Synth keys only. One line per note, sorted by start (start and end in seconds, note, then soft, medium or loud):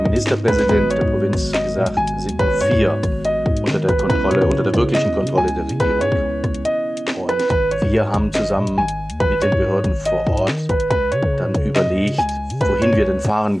0.00 0.64 B3 medium
0.00 0.65 C#4 medium
0.00 0.67 E4 medium
0.67 4.04 G#3 medium
0.67 4.06 B3 medium
0.72 4.07 F#4 medium
4.07 7.45 B3 medium
4.07 7.46 C#4 medium
4.12 7.47 E4 medium